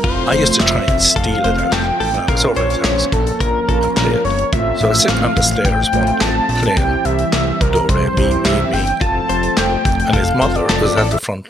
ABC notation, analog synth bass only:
X:1
M:4/4
L:1/8
Q:1/4=107
K:F
V:1 name="Analog synth bass" clef=bass
F,,, F,,, F,,, F,,, F,,, F,,, F,,, A,,, | B,,, B,,, B,,, B,,, B,,, B,,, B,,, G,,, | A,,, A,,, A,,, A,,, A,,, A,,, A,,, B,,, | C,, C,, C,, C,, C,, C,, C,, G,,, |
F,,, F,,, F,,, F,,, F,,, F,,, F,,, A,,, |]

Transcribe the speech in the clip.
I used to try and steal it out when I was over in his house and play it. So I was sitting on the stairs one day playing Do Re Mi Mi Mi. And his mother was at the front